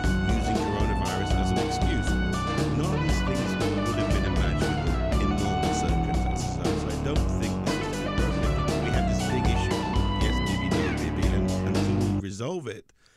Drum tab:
HH |x-x-x-x-x-x-x-x-|x-x-x-x-x-x-x-x-|x-x-x-x-x-x-x-x-|x-x-x-x-x-x-x-x-|
SD |---oo-------o-o-|---oo-----o-o--o|----o-------o---|----o-------o---|
BD |o-o---o---o---o-|o-------o-------|o-o---o-o-----o-|o-------o-------|

HH |x-x-x-x-x-x-x-x-|x-x-x-x-x-x-x-x-|
SD |-o--o-------o-o-|----o-------o---|
BD |o-o---o---o---o-|o-------o-------|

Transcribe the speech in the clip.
using coronavirus as an excuse. None of these things would have been imaginable in normal circumstances. So I don't think the system is broken. I think we have this big issue called yes, Bibi, no, Bibi, and until we resolve it,